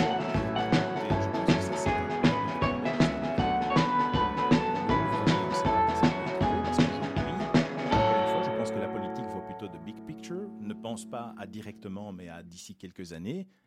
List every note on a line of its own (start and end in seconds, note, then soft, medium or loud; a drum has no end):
0.00 0.18 A2 medium
0.00 0.19 A2 medium
0.00 0.19 E3 medium
0.00 0.18 F#3 loud
0.00 0.20 F#3 medium
0.00 0.19 A3 medium
0.00 0.18 C#4 medium
0.00 0.17 A4 medium
0.00 0.10 C#5 loud
0.00 0.10 E5 medium
0.00 0.10 A5 loud
0.11 0.18 F#5 medium
0.18 0.33 A2 medium
0.18 0.33 F#3 loud
0.18 0.34 F#3 soft
0.18 0.34 A3 soft
0.18 0.34 C#4 medium
0.18 0.34 A4 medium
0.18 0.28 C#5 medium
0.18 0.56 E5 medium
0.18 0.28 E5 medium
0.18 0.29 A5 medium
0.18 muted upright bass stroke medium
0.18 snare soft
0.27 snare soft
0.34 0.77 A1 loud
0.34 0.57 A2 medium
0.34 0.55 A2 loud
0.34 0.57 E3 medium
0.34 0.55 E3 loud
0.34 0.58 F#3 loud
0.34 0.58 A3 loud
0.34 0.57 C#4 loud
0.34 0.56 A4 medium
0.34 0.48 C#5 loud
0.34 0.48 E5 medium
0.34 0.48 A5 loud
0.34 kick loud
0.34 snare soft
0.56 0.71 A2 medium
0.56 0.71 E3 medium
0.56 0.73 F#3 soft
0.56 0.73 A3 medium
0.56 0.73 C#4 soft
0.56 0.72 A4 medium
0.56 0.66 C#5 medium
0.56 0.67 E5 medium
0.56 1.06 F#5 medium
0.56 0.67 A5 medium
0.56 snare soft
0.72 0.93 A2 medium
0.72 0.95 A2 medium
0.72 0.96 E3 loud
0.72 0.93 F#3 medium
0.72 0.96 F#3 medium
0.72 0.96 A3 medium
0.72 0.95 C#4 medium
0.72 0.94 A4 medium
0.72 0.86 C#5 medium
0.72 0.86 E5 medium
0.72 0.86 A5 medium
0.72 snare loud
0.72 hi-hat pedal medium
0.95 1.09 A2 medium
0.95 1.09 F#3 medium
0.95 1.10 F#3 soft
0.95 1.11 A3 soft
0.95 1.11 C#4 medium
0.95 1.11 A4 medium
0.95 1.04 C#5 medium
0.95 1.04 E5 medium
0.95 1.04 A5 medium
0.95 muted upright bass stroke medium
0.95 snare soft
1.10 1.30 G1 medium
1.10 1.31 A2 medium
1.10 1.31 E3 medium
1.10 1.33 F#3 medium
1.10 1.34 A3 medium
1.10 1.32 C#4 medium
1.10 1.32 A4 medium
1.10 1.24 C#5 loud
1.10 1.24 E5 loud
1.10 1.24 A5 loud
1.10 kick loud
1.10 snare soft
1.33 1.46 A2 medium
1.33 1.47 E3 medium
1.33 1.48 F#3 medium
1.33 1.48 A3 medium
1.33 1.49 C#4 medium
1.33 1.48 A4 medium
1.33 1.42 C#5 medium
1.33 1.42 E5 medium
1.33 1.42 A5 loud
1.33 snare soft
1.47 1.68 F#1 medium
1.47 1.69 A2 medium
1.47 1.71 A2 medium
1.47 1.71 E3 medium
1.47 1.69 F#3 loud
1.47 1.72 F#3 medium
1.47 1.72 A3 medium
1.47 1.70 C#4 medium
1.47 1.69 A4 loud
1.47 1.62 C#5 loud
1.47 1.62 E5 loud
1.47 1.62 A5 loud
1.47 snare loud
1.47 hi-hat pedal medium
1.70 1.84 A2 medium
1.70 1.85 F#3 medium
1.70 1.86 F#3 medium
1.70 1.87 A3 medium
1.70 1.86 C#4 medium
1.70 1.86 A4 medium
1.70 1.80 C#5 medium
1.70 1.80 E5 medium
1.70 1.80 A5 loud
1.70 muted upright bass stroke medium
1.70 snare soft
1.85 2.02 E1 loud
1.85 2.06 E2 medium
1.85 2.07 B2 medium
1.85 2.09 E3 medium
1.85 2.09 G#3 medium
1.85 2.09 B3 loud
1.85 2.08 C#4 medium
1.85 2.23 G#4 medium
1.85 2.07 G#4 loud
1.85 2.00 B4 medium
1.85 2.00 E5 medium
1.85 2.00 G#5 loud
1.85 kick loud
1.85 snare soft
2.08 2.23 E2 medium
2.08 2.23 B2 medium
2.08 2.23 B3 soft
2.08 2.24 C#4 soft
2.08 2.24 G#4 medium
2.08 2.18 B4 medium
2.08 2.18 E5 medium
2.08 2.18 G#5 medium
2.08 snare soft
2.23 2.43 A1 medium
2.23 2.45 E2 medium
2.23 2.45 C#3 medium
2.23 2.47 E3 medium
2.23 2.47 G#3 medium
2.23 2.47 B3 loud
2.23 2.46 C#4 medium
2.23 2.45 G#4 medium
2.23 2.63 B4 loud
2.23 2.38 B4 medium
2.23 2.38 E5 medium
2.23 2.38 G#5 medium
2.23 snare loud
2.23 hi-hat pedal medium
2.46 2.60 E2 medium
2.46 2.60 C#3 medium
2.46 2.61 B3 soft
2.46 2.62 C#4 medium
2.46 2.62 G#4 medium
2.46 2.56 B4 medium
2.46 2.56 E5 medium
2.46 2.56 G#5 medium
2.46 snare soft
2.61 2.81 B1 medium
2.61 2.82 E2 medium
2.61 2.83 B2 loud
2.61 2.84 G#3 medium
2.61 2.85 B3 medium
2.61 2.85 C#4 medium
2.61 2.83 G#4 medium
2.61 2.76 B4 loud
2.61 2.68 C#5 loud
2.61 2.76 E5 medium
2.61 2.76 G#5 loud
2.61 kick loud
2.61 snare soft
2.84 2.98 E2 medium
2.84 2.99 B2 medium
2.84 3.00 B3 soft
2.84 3.00 C#4 soft
2.84 3.00 G#4 medium
2.84 2.94 B4 medium
2.84 2.94 E5 medium
2.84 3.39 E5 loud
2.84 2.94 G#5 medium
2.84 muted upright bass stroke medium
2.84 snare soft
2.93 snare soft
2.99 3.19 C#2 medium
2.99 3.20 E2 loud
2.99 3.20 C#3 medium
2.99 3.23 E3 medium
2.99 3.23 G#3 medium
2.99 3.23 B3 medium
2.99 3.22 C#4 medium
2.99 3.21 G#4 medium
2.99 3.14 B4 loud
2.99 3.14 E5 loud
2.99 3.14 G#5 loud
2.99 snare loud
2.99 hi-hat pedal medium
3.22 3.36 E2 medium
3.22 3.36 C#3 medium
3.22 3.37 B3 soft
3.22 3.38 C#4 medium
3.22 3.38 G#4 medium
3.22 3.32 B4 medium
3.22 3.32 E5 medium
3.22 3.32 G#5 medium
3.22 muted upright bass stroke medium
3.22 snare soft
3.37 3.80 D2 loud
3.37 3.58 D3 medium
3.37 3.60 D3 medium
3.37 3.61 F#3 medium
3.37 3.58 A3 loud
3.37 3.61 B3 medium
3.37 3.60 F#4 medium
3.37 3.59 A4 medium
3.37 3.51 D5 loud
3.37 3.52 F#5 medium
3.37 3.70 F#5 loud
3.37 3.52 A5 loud
3.37 kick loud
3.37 snare soft
3.60 3.74 D3 medium
3.60 3.74 A3 medium
3.60 3.76 B3 soft
3.60 3.76 F#4 medium
3.60 3.75 A4 medium
3.60 3.70 D5 medium
3.60 3.70 A5 medium
3.60 snare soft
3.70 3.76 C#5 medium
3.75 3.96 D3 medium
3.75 3.98 D3 medium
3.75 3.99 F#3 medium
3.75 3.96 B3 loud
3.75 3.99 B3 medium
3.75 3.98 F#4 medium
3.75 3.97 A4 loud
3.75 4.13 B4 loud
3.75 3.89 D5 medium
3.75 3.89 F#5 medium
3.75 snare loud
3.75 hi-hat pedal medium
3.98 4.12 D3 medium
3.98 4.12 B3 medium
3.98 4.14 B3 soft
3.98 4.14 F#4 medium
3.98 4.13 A4 medium
3.98 4.08 D5 medium
3.98 4.08 F#5 medium
3.98 4.08 A5 medium
3.98 muted upright bass stroke medium
3.98 snare soft
4.13 4.33 C#2 medium
4.13 4.34 D3 medium
4.13 4.36 F#3 medium
4.13 4.34 A3 medium
4.13 4.37 B3 medium
4.13 4.37 F#4 medium
4.13 4.35 A4 medium
4.13 4.53 B4 loud
4.13 4.28 D5 loud
4.13 4.28 F#5 medium
4.13 4.28 A5 loud
4.13 kick loud
4.13 snare soft
4.36 4.50 D3 medium
4.36 4.50 A3 medium
4.36 4.52 B3 medium
4.36 4.52 F#4 medium
4.36 4.52 A4 medium
4.36 4.46 D5 medium
4.36 4.46 F#5 medium
4.36 4.46 A5 medium
4.36 snare soft
4.51 4.71 B1 medium
4.51 4.72 D3 medium
4.51 4.75 D3 medium
4.51 4.75 F#3 medium
4.51 4.72 B3 loud
4.51 4.75 B3 medium
4.51 4.75 F#4 medium
4.51 4.91 A4 medium
4.51 4.73 A4 medium
4.51 4.66 D5 medium
4.51 4.66 F#5 medium
4.51 4.66 A5 loud
4.51 snare loud
4.51 hi-hat pedal medium
4.74 4.88 D3 medium
4.74 4.88 B3 medium
4.74 4.90 B3 soft
4.74 4.90 F#4 medium
4.74 4.90 A4 medium
4.74 4.84 D5 medium
4.74 4.84 F#5 medium
4.74 4.84 A5 medium
4.74 muted upright bass stroke medium
4.74 snare soft
4.89 5.32 A1 loud
4.89 5.12 A2 medium
4.89 5.10 A2 medium
4.89 5.10 E3 loud
4.89 5.12 E3 medium
4.89 5.13 F#3 medium
4.89 5.13 A3 loud
4.89 5.12 C#4 loud
4.89 5.11 F#4 medium
4.89 5.26 B4 loud
4.89 5.03 C#5 loud
4.89 5.03 E5 medium
4.89 5.03 A5 loud
4.89 kick loud
4.89 snare soft
5.12 5.26 A2 medium
5.12 5.26 E3 medium
5.12 5.26 F#3 soft
5.12 5.27 A3 medium
5.12 5.27 C#4 medium
5.12 5.27 F#4 medium
5.12 5.21 C#5 medium
5.12 5.21 E5 medium
5.12 5.21 A5 medium
5.12 snare soft
5.27 5.50 A2 medium
5.27 5.48 A2 medium
5.27 5.50 E3 medium
5.27 5.50 F#3 medium
5.27 5.48 F#3 loud
5.27 5.50 A3 loud
5.27 5.49 C#4 medium
5.27 5.49 F#4 medium
5.27 5.63 B4 loud
5.27 5.41 C#5 medium
5.27 5.41 E5 medium
5.27 5.42 A5 medium
5.27 snare loud
5.27 hi-hat pedal medium
5.50 5.64 A2 medium
5.50 5.64 F#3 medium
5.50 5.64 F#3 soft
5.50 5.65 A3 soft
5.50 5.66 C#4 medium
5.50 5.65 F#4 medium
5.50 5.59 C#5 medium
5.50 5.59 E5 medium
5.50 5.60 A5 medium
5.50 muted upright bass stroke medium
5.50 snare soft
5.64 6.08 E1 medium
5.64 5.86 A2 medium
5.64 5.86 E3 medium
5.64 5.88 F#3 medium
5.64 5.88 A3 medium
5.64 5.87 C#4 medium
5.64 5.86 F#4 medium
5.64 6.05 A4 loud
5.64 5.79 C#5 medium
5.64 5.79 E5 medium
5.64 5.79 A5 loud
5.64 kick loud
5.64 snare soft
5.87 6.02 A2 medium
5.87 6.02 E3 medium
5.87 6.03 F#3 soft
5.87 6.03 A3 medium
5.87 6.03 C#4 medium
5.87 6.03 F#4 medium
5.87 5.97 C#5 medium
5.87 5.97 E5 medium
5.87 5.97 A5 medium
5.87 snare soft
6.03 6.23 A2 medium
6.03 6.26 A2 medium
6.03 6.26 E3 medium
6.03 6.24 F#3 loud
6.03 6.26 F#3 medium
6.03 6.26 A3 medium
6.03 6.25 C#4 medium
6.03 6.42 F#4 medium
6.03 6.24 F#4 medium
6.03 6.17 C#5 medium
6.03 6.17 E5 loud
6.03 6.17 A5 loud
6.03 snare loud
6.03 hi-hat pedal medium
6.25 6.39 A2 medium
6.25 6.40 F#3 medium
6.25 6.41 F#3 soft
6.25 6.41 A3 soft
6.25 6.41 C#4 medium
6.25 6.41 F#4 medium
6.25 6.35 C#5 medium
6.25 6.35 E5 medium
6.25 6.35 A5 medium
6.25 muted upright bass stroke medium
6.25 snare soft
6.40 6.83 E1 medium
6.40 6.61 E2 loud
6.40 6.61 B2 medium
6.40 6.63 E3 medium
6.40 6.64 G#3 medium
6.40 6.64 B3 loud
6.40 6.64 C#4 medium
6.40 7.51 G#4 medium
6.40 6.62 G#4 loud
6.40 6.54 B4 medium
6.40 6.54 E5 medium
6.40 kick loud
6.40 snare soft
6.63 6.77 E2 medium
6.63 6.77 B2 medium
6.63 6.79 C#4 medium
6.63 6.79 G#4 medium
6.63 6.73 B4 medium
6.63 6.73 E5 medium
6.63 6.73 G#5 medium
6.63 snare soft
6.67 6.78 B3 soft
6.78 6.99 E2 medium
6.78 6.99 C#3 loud
6.78 7.01 E3 medium
6.78 7.02 G#3 medium
6.78 7.02 B3 medium
6.78 7.02 C#4 medium
6.78 7.00 G#4 medium
6.78 6.92 B4 medium
6.78 6.92 E5 medium
6.78 snare loud
6.78 hi-hat pedal medium
7.01 7.15 E2 medium
7.01 7.15 C#3 medium
7.01 7.16 B3 medium
7.01 7.17 C#4 medium
7.01 7.17 G#4 medium
7.01 7.10 B4 medium
7.01 7.11 E5 medium
7.01 7.11 G#5 loud
7.01 muted upright bass stroke medium
7.01 snare soft
7.16 7.59 B1 medium
7.16 7.37 E2 medium
7.16 7.37 B2 medium
7.16 7.39 G#3 medium
7.16 7.40 B3 medium
7.16 7.40 C#4 medium
7.16 7.38 G#4 medium
7.16 7.30 B4 loud
7.16 7.31 E5 loud
7.16 7.31 G#5 loud
7.16 kick loud
7.16 snare soft
7.39 7.53 E2 medium
7.39 7.53 B2 medium
7.39 7.55 B3 medium
7.39 7.56 C#4 medium
7.39 7.55 G#4 medium
7.39 7.49 B4 loud
7.39 7.49 E5 medium
7.39 7.49 G#5 loud
7.39 snare soft
7.54 7.75 E2 medium
7.54 7.75 C#3 loud
7.54 7.77 E3 medium
7.54 7.78 G#3 medium
7.54 7.78 B3 medium
7.54 7.78 C#4 loud
7.54 7.76 G#4 loud
7.54 7.68 B4 loud
7.54 7.68 E5 loud
7.54 7.68 G#5 loud
7.54 snare loud
7.54 hi-hat pedal medium
7.77 7.91 E2 medium
7.77 7.91 C#3 medium
7.77 7.94 B3 medium
7.77 7.94 C#4 medium
7.77 7.93 G#4 medium
7.77 7.86 B4 medium
7.77 7.86 E5 medium
7.77 7.87 G#5 loud
7.77 muted upright bass stroke medium
7.77 snare soft
7.85 snare soft
7.90 12.42 A1 loud
7.90 12.45 A2 medium
7.90 12.46 E3 medium
7.90 12.46 A3 medium
7.90 12.46 E4 medium
7.90 12.47 F#4 loud
7.90 12.42 A4 medium
7.90 12.41 C#5 medium
7.90 12.42 E5 medium
7.90 kick loud
7.90 floor tom loud
7.90 crash medium
7.94 12.47 F#3 medium
7.94 12.48 A3 medium
7.94 12.49 C#4 medium
7.94 12.48 C#5 loud
7.94 12.43 A5 medium
7.99 12.50 F#4 loud